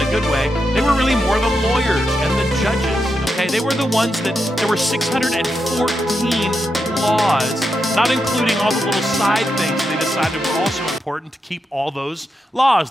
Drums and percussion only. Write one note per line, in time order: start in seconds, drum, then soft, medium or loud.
3.27 snare soft
3.27 closed hi-hat medium
3.38 closed hi-hat medium
3.49 open hi-hat loud
3.60 closed hi-hat medium
3.70 snare medium
3.70 closed hi-hat medium
3.81 closed hi-hat medium
3.92 open hi-hat loud
4.03 closed hi-hat medium
4.14 snare soft
4.14 closed hi-hat medium
4.25 closed hi-hat medium
4.36 open hi-hat loud
4.47 closed hi-hat medium
4.58 snare soft
4.58 closed hi-hat loud
4.68 closed hi-hat soft
4.79 open hi-hat loud
4.90 closed hi-hat medium
5.01 snare medium
5.01 closed hi-hat medium
5.12 closed hi-hat medium
5.23 open hi-hat loud
5.34 closed hi-hat medium
5.45 snare medium
5.45 closed hi-hat medium
5.55 closed hi-hat medium
5.66 open hi-hat loud
5.77 closed hi-hat soft
5.88 snare medium
5.88 closed hi-hat medium
5.99 closed hi-hat medium
6.10 open hi-hat loud
6.21 closed hi-hat soft
6.32 snare medium
6.32 closed hi-hat medium
6.42 closed hi-hat soft
6.53 open hi-hat loud
6.64 closed hi-hat medium
6.75 snare medium
6.75 closed hi-hat medium
6.86 closed hi-hat soft
6.97 open hi-hat loud
7.08 closed hi-hat soft
7.18 snare medium
7.18 closed hi-hat medium
7.29 closed hi-hat soft
7.40 open hi-hat loud
7.51 closed hi-hat soft
7.62 snare medium
7.62 closed hi-hat medium
7.73 closed hi-hat medium
7.84 open hi-hat loud
7.94 closed hi-hat soft
8.05 snare medium
8.05 closed hi-hat medium
8.16 closed hi-hat medium
8.27 open hi-hat loud
8.38 closed hi-hat medium
8.49 snare medium
8.49 closed hi-hat medium
8.60 closed hi-hat medium
8.71 open hi-hat loud
8.81 closed hi-hat medium
8.92 snare medium
8.92 closed hi-hat medium
9.03 closed hi-hat medium
9.14 open hi-hat loud
9.25 closed hi-hat soft
9.36 snare medium
9.36 closed hi-hat medium
9.47 closed hi-hat medium
9.58 open hi-hat loud
9.68 closed hi-hat medium
9.79 snare medium
9.79 closed hi-hat medium
9.90 closed hi-hat soft
10.01 open hi-hat loud
10.12 closed hi-hat medium
10.23 kick loud
10.23 snare medium
10.23 closed hi-hat medium
10.34 closed hi-hat soft
10.44 snare medium
10.44 open hi-hat loud
10.55 closed hi-hat medium
10.66 kick loud
10.66 snare medium
10.66 closed hi-hat medium
10.77 closed hi-hat medium
10.88 snare medium
10.88 open hi-hat loud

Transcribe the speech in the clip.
a good way, they were really more the lawyers and the judges, okay? They were the ones that, there were 614 laws, not including all the little side things they decided were also important to keep all those laws.